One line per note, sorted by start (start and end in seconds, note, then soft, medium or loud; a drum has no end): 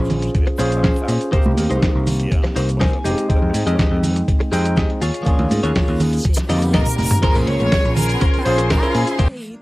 0.00 0.28 A#1 medium
0.00 0.56 C#4 medium
0.00 0.56 F4 medium
0.00 0.57 G#4 medium
0.00 0.56 C5 medium
0.10 open hi-hat loud
0.10 low conga loud
0.10 shaker medium
0.22 closed hi-hat soft
0.22 shaker soft
0.34 kick loud
0.34 closed hi-hat medium
0.34 shaker soft
0.47 muted clean electric guitar stroke loud
0.47 closed hi-hat soft
0.58 0.90 A#1 medium
0.58 0.72 C#4 medium
0.58 1.30 C#4 medium
0.58 1.30 F4 medium
0.58 0.72 G#4 medium
0.58 1.31 G#4 medium
0.58 1.30 C5 medium
0.58 0.72 C5 medium
0.58 open hi-hat loud
0.58 shaker medium
0.72 closed hi-hat medium
0.72 shaker soft
0.72 shaker medium
0.83 0.96 C#4 medium
0.83 0.96 G#4 medium
0.83 0.96 C5 medium
0.83 kick loud
0.83 snare loud
0.83 closed hi-hat medium
0.83 shaker soft
0.96 closed hi-hat soft
1.08 1.17 A#2 medium
1.08 muted clean electric guitar stroke soft
1.08 open hi-hat loud
1.08 shaker medium
1.21 closed hi-hat soft
1.21 shaker soft
1.32 3.02 A#3 medium
1.32 3.02 C4 medium
1.32 1.51 D#4 loud
1.32 3.02 D#4 medium
1.32 3.03 G4 loud
1.32 1.51 A#4 medium
1.32 1.51 C5 loud
1.32 muted picked electric bass stroke soft
1.32 kick loud
1.32 closed hi-hat medium
1.32 shaker soft
1.46 1.54 C2 medium
1.46 high conga medium
1.57 1.66 D#2 medium
1.57 open hi-hat loud
1.57 high conga medium
1.57 shaker medium
1.70 1.78 C2 loud
1.70 2.07 D#4 medium
1.70 2.07 A#4 medium
1.70 2.07 C5 loud
1.70 closed hi-hat soft
1.70 shaker soft
1.82 kick loud
1.82 snare loud
1.82 closed hi-hat medium
1.82 shaker soft
1.95 2.25 C2 medium
2.06 open hi-hat loud
2.06 low conga medium
2.06 shaker medium
2.19 closed hi-hat medium
2.19 shaker soft
2.19 shaker medium
2.31 kick loud
2.31 closed hi-hat medium
2.31 shaker soft
2.44 muted clean electric guitar stroke loud
2.44 snare soft
2.44 closed hi-hat soft
2.56 2.86 C2 medium
2.56 2.68 D#4 medium
2.56 2.69 A#4 medium
2.56 2.69 C5 medium
2.56 open hi-hat medium
2.56 shaker medium
2.69 closed hi-hat medium
2.69 shaker medium
2.69 shaker soft
2.80 2.93 D#4 medium
2.80 2.93 A#4 medium
2.80 2.93 C5 medium
2.80 3.26 G#5 medium
2.80 kick loud
2.80 snare loud
2.80 closed hi-hat medium
2.80 shaker soft
2.93 closed hi-hat soft
3.04 3.13 F1 medium
3.04 3.27 G#3 medium
3.04 3.27 C4 medium
3.04 3.27 D#4 medium
3.04 3.54 G4 medium
3.04 3.27 G4 medium
3.04 3.54 G#4 medium
3.04 3.54 D#5 medium
3.04 open hi-hat loud
3.04 shaker medium
3.18 closed hi-hat medium
3.18 shaker medium
3.18 shaker soft
3.29 4.49 G#3 medium
3.29 4.50 C4 medium
3.29 4.50 D#4 medium
3.29 4.50 G5 medium
3.29 muted picked electric bass stroke soft
3.29 kick loud
3.29 closed hi-hat medium
3.29 shaker soft
3.42 3.50 F2 loud
3.54 3.62 G#2 medium
3.54 open hi-hat loud
3.54 high conga medium
3.54 shaker loud
3.54 shaker medium
3.67 3.75 F2 loud
3.67 4.03 G4 medium
3.67 4.03 G#4 medium
3.67 4.03 D#5 medium
3.67 closed hi-hat medium
3.67 shaker soft
3.67 shaker medium
3.79 kick loud
3.79 snare loud
3.79 closed hi-hat medium
3.79 shaker soft
3.91 4.21 F2 loud
4.03 open hi-hat loud
4.03 low conga medium
4.03 shaker medium
4.16 closed hi-hat medium
4.16 shaker soft
4.28 kick loud
4.28 closed hi-hat medium
4.28 shaker soft
4.40 muted clean electric guitar stroke loud
4.40 closed hi-hat soft
4.52 4.83 F2 medium
4.52 5.00 G#3 medium
4.52 5.00 C4 medium
4.52 5.01 D#4 medium
4.52 4.65 G4 medium
4.52 4.65 G#4 medium
4.52 4.65 D#5 loud
4.52 5.01 G5 loud
4.52 open hi-hat medium
4.52 shaker loud
4.52 shaker medium
4.65 closed hi-hat medium
4.65 shaker medium
4.65 shaker soft
4.76 4.90 G4 medium
4.76 4.90 G#4 medium
4.76 4.90 D#5 medium
4.76 kick loud
4.76 snare loud
4.76 closed hi-hat medium
4.76 shaker soft
4.90 closed hi-hat soft
5.02 5.10 D#2 medium
5.02 5.51 F4 medium
5.02 5.51 G#4 medium
5.02 5.51 C#5 medium
5.02 open hi-hat loud
5.02 shaker medium
5.14 closed hi-hat medium
5.14 shaker soft
5.26 6.23 A#3 medium
5.26 6.23 C#4 medium
5.26 6.24 F4 medium
5.26 6.24 G#4 loud
5.26 muted picked electric bass stroke soft
5.26 kick loud
5.26 closed hi-hat medium
5.26 shaker soft
5.39 5.47 D#2 loud
5.39 closed hi-hat soft
5.39 high conga medium
5.51 5.59 G#2 medium
5.51 open hi-hat loud
5.51 high conga medium
5.51 shaker medium
5.63 5.72 D#2 loud
5.63 6.00 F4 medium
5.63 6.00 G#4 medium
5.63 6.00 C#5 loud
5.63 closed hi-hat medium
5.63 shaker soft
5.63 shaker medium
5.75 kick loud
5.75 snare loud
5.75 closed hi-hat medium
5.75 shaker soft
5.88 6.18 D#2 loud
5.88 closed hi-hat soft
5.99 open hi-hat loud
5.99 low conga medium
5.99 shaker loud
5.99 shaker medium
6.13 closed hi-hat medium
6.13 shaker soft
6.13 shaker medium
6.25 kick loud
6.25 closed hi-hat medium
6.25 shaker soft
6.37 muted clean electric guitar stroke loud
6.37 snare soft
6.37 closed hi-hat soft
6.49 6.80 F2 medium
6.49 7.20 A#3 medium
6.49 7.20 C4 medium
6.49 7.21 D#4 medium
6.49 6.62 F4 medium
6.49 7.21 G4 medium
6.49 6.62 A#4 medium
6.49 6.62 D#5 medium
6.49 open hi-hat loud
6.49 high tom medium
6.49 shaker medium
6.62 closed hi-hat medium
6.62 shaker medium
6.62 shaker soft
6.73 6.86 F4 medium
6.73 6.86 A#4 medium
6.73 7.20 A#4 loud
6.73 6.87 D#5 medium
6.73 kick loud
6.73 snare loud
6.73 closed hi-hat medium
6.73 mid tom medium
6.73 shaker soft
6.86 closed hi-hat soft
6.86 mid tom medium
6.98 7.07 F1 medium
6.98 muted clean electric guitar stroke soft
6.98 open hi-hat loud
6.98 high conga medium
6.98 shaker medium
7.10 closed hi-hat medium
7.10 mid tom medium
7.10 shaker medium
7.10 shaker soft
7.22 7.54 C#4 loud
7.22 8.43 C#4 medium
7.22 8.43 F4 medium
7.22 7.54 G#4 medium
7.22 8.44 G#4 medium
7.22 8.43 A#4 medium
7.22 7.34 A#4 loud
7.22 7.54 A#4 medium
7.22 7.54 C5 loud
7.22 9.18 G#5 medium
7.22 9.29 C6 medium
7.22 muted picked electric bass stroke soft
7.22 kick loud
7.22 closed hi-hat medium
7.22 crash loud
7.22 shaker medium
7.22 shaker soft
7.35 7.44 A#1 loud
7.35 closed hi-hat soft
7.35 shaker soft
7.47 7.56 C#2 medium
7.47 7.93 C#5 loud
7.47 open hi-hat loud
7.47 shaker medium
7.60 7.68 A#1 loud
7.60 closed hi-hat medium
7.60 high conga medium
7.60 shaker medium
7.72 kick loud
7.72 snare loud
7.72 closed hi-hat medium
7.72 shaker medium
7.72 shaker soft
7.84 8.15 A#1 medium
7.84 muted clean electric guitar stroke soft
7.84 shaker soft
7.96 8.46 A#4 loud
7.96 open hi-hat loud
7.96 low conga loud
7.96 shaker medium
8.09 closed hi-hat medium
8.09 shaker medium
8.21 8.40 C#4 medium
8.21 8.40 G#4 medium
8.21 8.40 A#4 medium
8.21 8.40 C5 medium
8.21 kick loud
8.21 closed hi-hat medium
8.21 shaker soft
8.21 shaker medium
8.33 closed hi-hat soft
8.33 shaker soft
8.45 8.76 A#1 medium
8.45 9.17 C#4 medium
8.45 9.17 F4 medium
8.45 9.17 G#4 loud
8.45 9.16 C5 medium
8.45 8.69 C5 loud
8.45 open hi-hat loud
8.45 shaker loud
8.58 8.70 C#4 medium
8.58 8.70 G#4 medium
8.58 8.70 A#4 medium
8.58 8.71 C5 medium
8.58 closed hi-hat medium
8.58 shaker medium
8.70 8.95 A#4 loud
8.70 kick loud
8.70 snare loud
8.70 closed hi-hat medium
8.70 shaker medium
8.70 shaker soft
8.82 9.01 C#4 medium
8.82 9.01 G#4 medium
8.82 9.01 A#4 medium
8.82 9.01 C5 loud
8.82 shaker soft
8.95 9.03 A#2 medium
8.95 9.20 G#4 medium
8.95 open hi-hat loud
8.95 shaker medium
9.07 closed hi-hat medium
9.07 shaker medium
9.19 9.29 A#3 medium
9.19 9.29 C4 medium
9.19 9.29 D#4 loud
9.19 9.29 D#4 medium
9.19 9.29 G4 medium
9.19 9.29 G4 loud
9.19 9.29 A#4 medium
9.19 9.29 C5 loud
9.19 9.29 A#5 medium
9.19 9.29 D#6 medium
9.19 muted picked electric bass stroke soft
9.19 kick loud
9.19 closed hi-hat medium
9.19 shaker medium
9.19 shaker soft